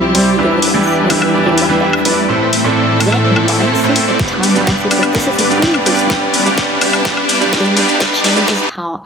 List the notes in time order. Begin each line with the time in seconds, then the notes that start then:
Already playing: C2 C3 G3 C4 E4 G4 C5 E5, riser
0.14 G3 C4 E4 C5 D5, open hi-hat
0.38 E2 E3 G3 B3 D4 E4 G4 B4 E5
0.62 G3 D4 E4 B4 E5, open hi-hat
0.74 E3 G3 B3 D4 E4 G4 B4 D5
0.86 G3 D4 E4 B4 D5
1.09 E3 G3 B3 D4 E4 G4 B4 E5, open hi-hat, high woodblock
1.22 high woodblock
1.34 G3 D4 E4 B4 D5
1.45 E3 B3 D4 E4 G4
1.58 G3 D4 E4 B4 E5, open hi-hat
1.69 E3 G3 B3 D4 E4 G4 B4 E5
1.81 G3 D4 E4 B4 E5
1.93 high woodblock
2.05 G3 B3 D4 E4 B4 D5, open hi-hat
2.28 A2 E3 A3 C4 E4 A4 C5 E5
2.53 A3 C4 E4 C5 E5, open hi-hat
2.64 A2 A3 C4 E4 A4 C5 D5
2.77 A3 C4 E4 C5 D5
3.00 A2 A3 C4 E4 A4 C5 E5, open hi-hat, high woodblock
3.12 high woodblock
3.24 A3 C4 E4 C5 D5
3.36 A2 A3 C4 E4 A4, high woodblock
3.48 open hi-hat
3.60 A3 C4 E4 C5 E5
3.71 A2 A3 C4 E4 A4
3.83 A2 A3 C4 E4 C5 G5
3.95 A3 C4 E4 A4, open hi-hat
4.08 A3 C4 E4 C5 D5
4.19 G2 D3 G3 B3 D4 G4 B4 D5, kick, snare, shaker
4.43 G3 B3 D4 B4 D5, open hi-hat, shaker
4.55 G2 G3 B3 D4 G4 B4 D5, shaker
4.67 G3 B3 D4 B4 D5, kick, snare, shaker
4.90 G2 G3 B3 D4 G4 B4 D5, open hi-hat, high woodblock, shaker
5.03 high woodblock, shaker
5.14 G2 G3 B3 D4 G4 B4 D5, kick, snare, shaker
5.39 G3 B3 D4 B4 D5, open hi-hat, shaker
5.50 G2 G3 B3 D4 G4 B4 D5, shaker
5.62 G3 B3 D4 B4 D5, kick, snare, shaker
5.74 high woodblock, shaker
5.86 G2 G3 B3 D4 G4 B4 D5, open hi-hat, shaker
5.98 shaker
6.09 C2 G2 C3 G3 B3 D4 E4 G4 B4 D5, kick, snare, shaker
6.34 G3 B3 D4 B4 D5, open hi-hat, shaker
6.45 G2 G3 B3 D4 G4 B4 D5, shaker
6.58 G3 B3 D4 B4 D5, kick, snare, shaker
6.81 G2 G3 B3 D4 G4 B4 D5, open hi-hat, high woodblock, shaker
6.93 high woodblock, shaker
7.05 G2 G3 B3 D4 G4 B4 D5, kick, snare, shaker
7.17 high woodblock
7.29 G3 B3 D4 B4 D5, open hi-hat, shaker
7.40 G2 G3 B3 D4 G4 B4 D5, shaker
7.53 G3 B3 D4 B4 D5, kick, snare, shaker
7.65 shaker
7.76 G2 G3 B3 D4 G4 B4 D5, open hi-hat, shaker
7.89 shaker
8.00 E2 G2 E3 G3 B3 D4 B4 D5, kick, snare, shaker
8.24 G3 B3 D4 B4 D5, snare, open hi-hat, shaker
8.36 G2 G3 B3 D4 G4 B4 D5, shaker
8.48 G2 G3 B3 D4 G4 B4 D5, kick, snare, shaker